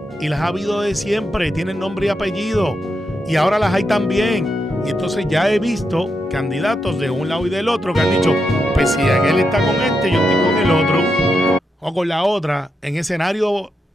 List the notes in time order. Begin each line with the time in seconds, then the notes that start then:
Already playing: C#2
0.09 A#3 C#4 F#4 F5, snare
0.36 F#2 D#5, concert bass drum
0.64 A#3 C#4 F#4 C#5, snare
0.91 C#2 A#4, concert bass drum
1.18 A#3 C#4 F#4, snare
1.45 F#2 B4, concert bass drum
1.72 G#3 C#4 F4, snare
1.99 F#2 C#5, concert bass drum
2.27 G#3 C#4 F4, snare
2.53 F#2, concert bass drum
2.81 F#3 A#3 F#4, snare
3.08 C#2, concert bass drum
3.35 F#3 A#3 F#4 A#4, snare
3.62 B1 F#3 B3 F#4 B4, concert bass drum
3.88 D#5, snare
4.16 B1, concert bass drum
4.43 F#5, snare
4.70 C2 G#3 D#4 F#4 D#5, concert bass drum
4.97 snare
5.11 A#4
5.24 C#2 G#3 C#4 F4, concert bass drum
5.51 G#4, snare
5.78 F#2 A#3 C#4 F#4, concert bass drum
6.05 snare
6.32 F#2, concert bass drum
6.59 snare
6.86 F#2, concert bass drum, snare
7.40 F#2, concert bass drum, snare
7.67 G#4 G#5
7.94 F#2 F#3 A#3 A#4 A#5, concert bass drum, snare, crash
8.21 A#3 C#4 F#4 C#5 C#6, snare
8.35 snare
8.49 C#2 D#4, concert bass drum, snare
8.76 A#3 C#4 F#4 F5 F6
8.89 snare
9.02 F#2 D#5 D#6, concert bass drum
9.29 A#3 C#4 F#4 C#5 C#6, snare
9.57 C#2 A#4 A#5, concert bass drum
9.84 A#3 C#4 F#4, snare
10.11 F#2 F3 C#4 D#4 B4 B5, concert bass drum, snare, crash
10.38 G#3 C#4 F4, snare
10.51 snare
10.64 F#2 C#4 C#5 C#6, concert bass drum, snare
10.92 G#3 B3 C#4 F4
11.05 snare
11.18 F#2 F#3 A#3, concert bass drum
11.46 A#3 B3 C#4 F#4, snare